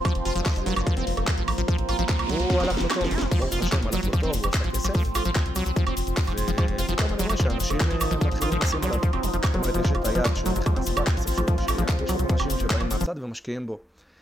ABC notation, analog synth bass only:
X:1
M:4/4
L:1/16
Q:1/4=147
K:F
V:1 name="Analog synth bass" clef=bass
z F,,, F,,, F,,, z F,,, F,,, _G,,, z F,,, F,,, F,,, z A,,, A,,, A,,, | z A,,, A,,, A,,, z C,, C,, C,, z F,,, F,,, F,,, z F,,, F,,, F,,, | z F,,, F,,, F,,, z F,,, F,,, _G,,, z F,,, F,,, F,,, z A,,, A,,, A,,, | z A,,, A,,, A,,, z C,, C,, C,, z F,,, F,,, F,,, z F,,, F,,, F,,, |
z F,,, F,,, F,,, z F,,, F,,, _G,,, z F,,, F,,, F,,, z A,,, A,,, A,,, | z A,,, A,,, A,,, z C,, C,, C,, z F,,, F,,, F,,, z F,,, F,,, F,,, | z F,,, F,,, F,,, z F,,, F,,, _G,,, z F,,, F,,, F,,, z A,,, A,,, A,,, | z A,,, A,,, A,,, z C,, C,, C,, z F,,, F,,, F,,, z F,,, F,,, F,,, |]